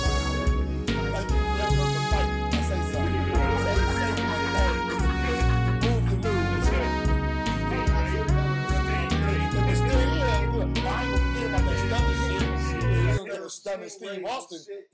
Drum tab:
HH |xxxxxxxx|xxxxxxxx|xxxxxxxx|xxxxxxxx|
SD |--o---o-|--o---o-|--o---o-|--o---o-|
BD |oo-ooo--|oo-ooo--|oo-ooo--|oo-ooo--|